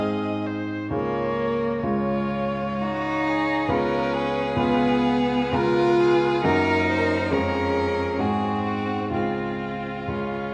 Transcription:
Already playing: G#2 C4 G#4
0.00 D#4 G#4 D#5
0.47 C5
0.90 C#2 A#3 C#4 F4 G#4 C#5
1.83 C#2 G#3 C#4 F4 G#4 C#5
1.88 F4
2.81 D#4 F#4
3.27 G#4
3.68 C#2 B3 C#4 F4 G#4 A#4 B4
4.14 G#4
4.56 C#2 B3 F4 G#4 B4
5.52 C#2 B3 F4 G#4 A#4 B4
6.00 G#4
6.43 F#2 A#3 C#4 D#4 F#4 A#4
6.89 C5
7.31 F2 G#3 C#4 G#4 A#4
8.19 G#2 G#3 C4 F#4 G#4
8.67 F#4
9.10 C#2 G#3 C4 F4 G#4
10.08 C#2 G#3 C#4 F4 G#4

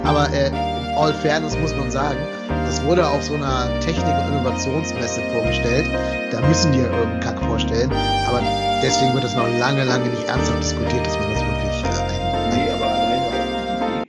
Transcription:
0.03 D#2 D#3 G3 A#3 D4 D#4 G4 A#4 G5
0.51 G3 A#3 D4 D#4 G4 A#4 F5
0.77 A#3 D4 A#4
1.00 D#3 G3 A#3 D4 D#4 G4 A#4 C5
1.50 A#1 G3 A#3 D4 D#4 G4 A#4 C5 D#5
1.75 A#3 D4 A#4
1.99 D4 D#4 G4 C5 D5
2.48 D#2 G3 A#3 D4 D#4 G4 A#4 C5 F5
2.73 A#3 D4 A#4
2.97 D#3 G3 A#3 D#4 G4 A#4 C5 D#5
3.47 C2 G3 A#3 D4 D#4 G4 A#4 D5
3.72 A#3 D4 A#4
3.96 F2 F3 C4 D#4 F4 A#4 F5
4.45 F3 C4 D#4 F4 A#4 D#5
4.70 C4 D#4 A#4
4.94 F3 C4 D#4 F4 G4 A#4
5.43 C2 F3 C4 D#4 F4 A#4
5.68 C4 D#4 A#4
5.93 C4 D#4 F4 C5
6.42 F2 F3 C4 D#4 F4 A#4 C5
6.91 F3 C4 D#4 F4 A#4 C5
7.40 D2 F3 C4 D#4 F4 A#4 C5
7.64 C4 D#4 A#4
7.89 G1 G2 D#3 G3 A#3 D4 D#4 G4 A#4
7.94 G5
8.38 G3 A#3 D4 D#4 G4 A#4
8.43 F5
8.63 G3 A#3 D4 A#4
8.87 G2 D#3 G3 A#3 D4 D#4 G4 A#4
9.37 A#1 G3 A#3 D#4 G4 A#4 D#5
9.87 D4 D#4 G4 A4 D5
10.35 D#2 G3 A#3 D4 D#4 G4 A4 A#4
10.60 G3 A#3 D4 A#4
10.85 G2 D#3 G3 A#3 D#4 G4 A#4 D#5
11.34 C2 G3 A#3 D4 D#4 G4 A#4
11.58 G3 A#3 D4 A#4
11.83 F1 F3 A#3 C4 D#4 F4 A#4 F5
12.32 F3 C4 D#4 F4 A4 A#4
12.57 C4 D#4 A#4
12.81 F3 C4 D#4 F4 A#4
13.30 C2 F3 C4 D#4 F4 G4 A#4
13.55 C4 D#4 A#4
13.80 C4 D#4 F4 A4

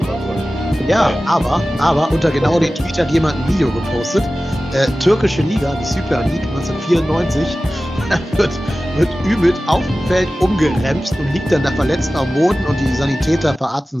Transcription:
0.01 C1 C2 G2 C3 G3 A#3 D#4 F5, kick, floor tom, shaker
0.20 shaker
0.36 C1 C3 G3 A#3 D#4, floor tom, shaker
0.55 C3 G3 A#3 D#4
0.72 C2 G2 C3 G3 A#3 D#4 D#5, kick, snare, shaker
0.88 floor tom
1.06 C3 G3 A#3 D#4
1.23 C3 G3 A#3 D#4
1.40 C1 D5, kick, floor tom, shaker
1.58 C3 G3 A#3 D#4, mid tom
1.75 C3 G3 A#3 D#4, floor tom, shaker
1.92 C3 G3 A#3 D#4
2.09 G1 C2 G2 C3 G3 A#3 D#4 C5, kick, shaker
2.27 C3 G3 A#3 D#4, shaker
2.45 floor tom, mid tom
2.62 C3 G3 A#3 D#4
2.79 F1 F2 C3 F3 A3 C4 D4 F5, kick, floor tom, shaker
3.14 F1 F3 A3 C4 D4, floor tom, shaker
3.31 F3 A3 C4 D4
3.48 F2 C3 F3 A3 C4 D4 D#5, kick, snare, shaker
3.66 floor tom, shaker
3.82 F3 A3 C4 D4 D5, shaker
4.00 F3 A3 C4 D4, shaker
4.18 F1 F5, kick, floor tom, shaker
4.35 F3 A3 C4 D4
4.52 F3 A3 C4 D4, floor tom, shaker
4.69 F3 A3 C4 D4, shaker
4.86 C2 F2 C3 F3 A3 C4 D4, kick, snare, mid tom, shaker
5.03 F3 A3 C4 D4, shaker
5.22 floor tom
5.38 F3 A3 C4 D4, mid tom, shaker
5.56 C1 C2 G2 C3 G3 A#3 D#4 F5, kick, floor tom, shaker
5.76 shaker
5.90 C1 C3 G3 A#3 D#4, floor tom, shaker
6.08 C3 G3 A#3 D#4
6.26 C2 G2 C3 G3 A#3 D#4 D#5, kick, snare, shaker
6.43 floor tom
6.61 C3 G3 A#3 D#4, shaker
6.73 D5
6.79 C3 G3 A#3 D#4
6.94 C1 D5, kick, floor tom, shaker
7.12 C3 G3 A#3 D#4, mid tom
7.29 C3 G3 A#3 D#4, floor tom, shaker
7.47 C3 G3 A#3 D#4
7.64 D#1 C2 G2 C3 G3 A#3 D#4 C5, kick, shaker
7.82 C3 G3 A#3 D#4, shaker
7.98 A#4, floor tom, mid tom, shaker
8.16 C3 G3 A#3 D#4
8.33 F1 F2 C3 F3 A3 C4 D4 D5, kick, floor tom, shaker
8.51 shaker
8.68 F1 F3 A3 C4 D4 D#5, floor tom, shaker
8.85 F3 A3 C4 D4
9.02 F2 C3 F3 A3 C4 D4 D#5, kick, snare, shaker
9.16 D5
9.20 floor tom
9.37 F3 A3 C4 D4, shaker
9.54 F3 A3 C4 D4
9.72 F1 C5, kick, floor tom, shaker
9.81 D5
9.89 F3 A3 C4 D4 C5, mid tom
10.06 F3 A3 C4 D4, floor tom, shaker
10.24 F3 A3 C4 D4
10.41 D1 F2 C3 F3 A3 C4 D4, kick, shaker
10.59 F3 A3 C4 D4, shaker
10.76 floor tom, mid tom, shaker
10.94 F3 A3 C4 D4
11.11 C1 C2 G2 C3 G3 A#3 D#4 A5, kick, floor tom, shaker
11.30 shaker
11.46 C1 C3 G3 A#3 D#4, floor tom, shaker
11.65 C3 G3 A#3 D#4
11.81 C2 G2 C3 G3 A#3 D#4 G5, kick, snare, shaker
11.99 floor tom
12.16 C3 G3 A#3 D#4, shaker
12.34 C3 G3 A#3 D#4
12.50 C1 A5, kick, floor tom, shaker
12.68 C3 G3 A#3 D#4, mid tom
12.86 C3 G3 A#3 D#4, floor tom, shaker
13.03 C3 G3 A#3 D#4
13.21 G1 C2 G2 C3 G3 A#3 D#4 G5, kick, shaker
13.37 C3 G3 A#3 D#4

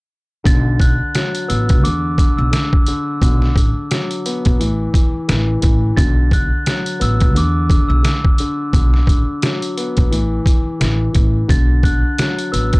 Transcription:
0.44 B1 D3 A6, kick, closed hi-hat
0.80 D3 F#6, kick, closed hi-hat
1.15 F#3, snare, closed hi-hat
1.35 closed hi-hat
1.48 A1 B3 E6, closed hi-hat
1.69 kick, closed hi-hat
1.83 E2 D3 D6, closed hi-hat
2.18 D3, kick, closed hi-hat
2.37 B1 E6
2.51 D3, snare, closed hi-hat
2.73 kick
2.87 D3, closed hi-hat
3.22 B1 D3, kick, closed hi-hat
3.42 snare
3.56 A1 D3, kick, closed hi-hat
3.91 F#3, snare, closed hi-hat
4.11 closed hi-hat
4.26 B3, closed hi-hat
4.45 B1, kick, closed hi-hat
4.59 A1 E3, closed hi-hat
4.94 E3, kick, closed hi-hat
5.28 A1 E3, snare, closed hi-hat
5.61 A1 E3, kick, closed hi-hat
5.97 B1 D3 A6, kick, closed hi-hat
6.31 D3 F#6, kick, closed hi-hat
6.66 F#3, snare, closed hi-hat
6.86 closed hi-hat
7.00 A1 B3 E6, closed hi-hat
7.21 kick, closed hi-hat
7.35 E2 D3 D6, closed hi-hat
7.70 D3, kick, closed hi-hat
7.89 B1 E6
8.03 D3, snare, closed hi-hat
8.25 kick
8.38 D3, closed hi-hat
8.73 B1 D3, kick, closed hi-hat
8.94 snare
9.07 A1 D3, kick, closed hi-hat
9.42 F#3, snare, closed hi-hat
9.62 closed hi-hat
9.77 B3, closed hi-hat
9.97 B1, kick, closed hi-hat
10.11 A1 E3, closed hi-hat
10.46 E3, kick, closed hi-hat
10.80 A1 E3, snare, closed hi-hat
11.13 A1 E3, kick, closed hi-hat
11.48 B1 D3 A6, kick, closed hi-hat
11.83 D3 F#6, kick, closed hi-hat
12.18 F#3, snare, closed hi-hat
12.39 closed hi-hat
12.52 A1 B3 E6, closed hi-hat
12.73 kick, closed hi-hat

